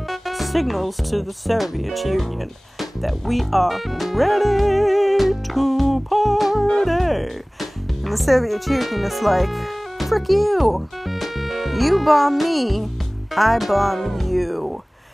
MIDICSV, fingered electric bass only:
0, 0, Header, 1, 3, 480
1, 0, Start_track
1, 0, Tempo, 600601
1, 794, Time_signature, 4, 2, 24, 8
1, 11582, End_track
2, 0, Start_track
2, 0, Title_t, "Fingered electric bass"
2, 0, Program_c, 0, 33
2, 318, Note_on_c, 0, 37, 89
2, 558, Note_off_c, 0, 37, 0
2, 558, Note_on_c, 0, 39, 92
2, 651, Note_off_c, 0, 39, 0
2, 792, Note_on_c, 0, 39, 112
2, 971, Note_off_c, 0, 39, 0
2, 1163, Note_on_c, 0, 42, 95
2, 1246, Note_off_c, 0, 42, 0
2, 1392, Note_on_c, 0, 37, 87
2, 1479, Note_off_c, 0, 37, 0
2, 1637, Note_on_c, 0, 37, 99
2, 1722, Note_off_c, 0, 37, 0
2, 1753, Note_on_c, 0, 34, 92
2, 1931, Note_off_c, 0, 34, 0
2, 2359, Note_on_c, 0, 34, 82
2, 2443, Note_off_c, 0, 34, 0
2, 2467, Note_on_c, 0, 30, 87
2, 2563, Note_off_c, 0, 30, 0
2, 2593, Note_on_c, 0, 31, 83
2, 2680, Note_off_c, 0, 31, 0
2, 2711, Note_on_c, 0, 32, 112
2, 2890, Note_off_c, 0, 32, 0
2, 3076, Note_on_c, 0, 30, 102
2, 3161, Note_off_c, 0, 30, 0
2, 3310, Note_on_c, 0, 30, 99
2, 3397, Note_off_c, 0, 30, 0
2, 3553, Note_on_c, 0, 34, 94
2, 3673, Note_off_c, 0, 34, 0
2, 3673, Note_on_c, 0, 30, 97
2, 3850, Note_off_c, 0, 30, 0
2, 4149, Note_on_c, 0, 32, 98
2, 4389, Note_off_c, 0, 32, 0
2, 4389, Note_on_c, 0, 34, 104
2, 4484, Note_off_c, 0, 34, 0
2, 4633, Note_on_c, 0, 32, 107
2, 4810, Note_off_c, 0, 32, 0
2, 4996, Note_on_c, 0, 34, 103
2, 5081, Note_off_c, 0, 34, 0
2, 5232, Note_on_c, 0, 32, 95
2, 5319, Note_off_c, 0, 32, 0
2, 5473, Note_on_c, 0, 32, 84
2, 5559, Note_off_c, 0, 32, 0
2, 5592, Note_on_c, 0, 30, 86
2, 5770, Note_off_c, 0, 30, 0
2, 6200, Note_on_c, 0, 30, 78
2, 6283, Note_off_c, 0, 30, 0
2, 6306, Note_on_c, 0, 37, 91
2, 6441, Note_off_c, 0, 37, 0
2, 6441, Note_on_c, 0, 38, 83
2, 6524, Note_off_c, 0, 38, 0
2, 6551, Note_on_c, 0, 39, 114
2, 6729, Note_off_c, 0, 39, 0
2, 6924, Note_on_c, 0, 37, 99
2, 7005, Note_off_c, 0, 37, 0
2, 7163, Note_on_c, 0, 34, 91
2, 7245, Note_off_c, 0, 34, 0
2, 7403, Note_on_c, 0, 39, 94
2, 7485, Note_off_c, 0, 39, 0
2, 7511, Note_on_c, 0, 34, 102
2, 7689, Note_off_c, 0, 34, 0
2, 7992, Note_on_c, 0, 37, 96
2, 8169, Note_off_c, 0, 37, 0
2, 8231, Note_on_c, 0, 39, 88
2, 8325, Note_off_c, 0, 39, 0
2, 8473, Note_on_c, 0, 39, 122
2, 8650, Note_off_c, 0, 39, 0
2, 8836, Note_on_c, 0, 42, 85
2, 8920, Note_off_c, 0, 42, 0
2, 9075, Note_on_c, 0, 37, 80
2, 9159, Note_off_c, 0, 37, 0
2, 9313, Note_on_c, 0, 37, 92
2, 9398, Note_off_c, 0, 37, 0
2, 9437, Note_on_c, 0, 34, 102
2, 9612, Note_off_c, 0, 34, 0
2, 10149, Note_on_c, 0, 34, 101
2, 10394, Note_off_c, 0, 34, 0
2, 10394, Note_on_c, 0, 32, 114
2, 10570, Note_off_c, 0, 32, 0
2, 10755, Note_on_c, 0, 30, 93
2, 10839, Note_off_c, 0, 30, 0
2, 10990, Note_on_c, 0, 30, 88
2, 11076, Note_off_c, 0, 30, 0
2, 11233, Note_on_c, 0, 34, 102
2, 11318, Note_off_c, 0, 34, 0
2, 11351, Note_on_c, 0, 30, 89
2, 11529, Note_off_c, 0, 30, 0
2, 11582, End_track
3, 0, Start_track
3, 0, Title_t, "Muted fingered electric bass strokes"
3, 1270, Note_on_c, 9, 29, 43
3, 1349, Note_off_c, 9, 29, 0
3, 3185, Note_on_c, 9, 29, 48
3, 3265, Note_off_c, 9, 29, 0
3, 5106, Note_on_c, 9, 29, 52
3, 5186, Note_off_c, 9, 29, 0
3, 8949, Note_on_c, 9, 29, 50
3, 9029, Note_off_c, 9, 29, 0
3, 11582, End_track
0, 0, End_of_file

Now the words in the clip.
signals to the Soviet Union that we are ready to party. And the Soviet Union is like, frick you. You bomb me, I bomb you.